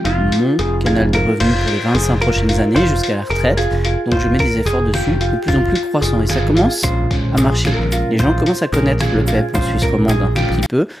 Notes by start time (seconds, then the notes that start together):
Already playing: F3 G#3 C4
0.04 F1 F4, closed hi-hat
0.32 closed hi-hat
0.59 F1 F3 C4 G#4, closed hi-hat
0.85 F3 C4 D#4 F4 G#4, closed hi-hat
1.00 F1
1.13 F4 A#4, closed hi-hat
1.40 F1 F4 C5, closed hi-hat, crash
1.68 closed hi-hat
1.94 F1 G#4, closed hi-hat
2.21 F4 A#4, closed hi-hat
2.36 F1
2.49 F4, closed hi-hat
2.75 F1 F4 C5, closed hi-hat
3.03 closed hi-hat
3.30 F1 G#4 A#4, closed hi-hat
3.57 F4 G#4, closed hi-hat
3.71 F1
3.84 F4, closed hi-hat
4.11 F1 F4 C5, kick, closed hi-hat
4.39 A#4, kick, closed hi-hat
4.65 F1 G#4, closed hi-hat
4.93 F4 G4, snare, closed hi-hat
5.07 F1
5.20 F4, closed hi-hat
5.48 F1 F4, kick, closed hi-hat
5.75 closed hi-hat
6.01 F1 G#4, closed hi-hat
6.29 F4 G#4, snare, closed hi-hat
6.43 G#1
6.56 F4, closed hi-hat
6.82 A#1 A#2 G#3 C#4 F4 C5, kick, closed hi-hat, shaker
7.10 A#2 G#3 C#4, kick, snare, closed hi-hat
7.37 A#1 G#4, closed hi-hat, shaker
7.65 A#2 G#3 C#4 F4 A#4, snare, closed hi-hat, shaker
7.78 A#1
7.92 F4, closed hi-hat, shaker
8.19 A#1 F4 C5, kick, closed hi-hat, shaker
8.46 closed hi-hat
8.73 A#1 A#2 G#3 C#4 G#4 A#4, closed hi-hat, shaker
9.00 A#2 G#3 C#4 F4 G#4, snare, closed hi-hat, shaker
9.14 A#1
9.27 F4, closed hi-hat, shaker
9.54 A#1 A#2 G#3 C#4 F4 C5, kick, closed hi-hat, shaker
9.81 A#2 G#3 C#4 A#4, kick, closed hi-hat
10.08 A#1 G#4, closed hi-hat, shaker
10.35 A#2 G#3 C#4 F4 G4, snare, closed hi-hat, shaker
10.50 A#1
10.63 F4, closed hi-hat, shaker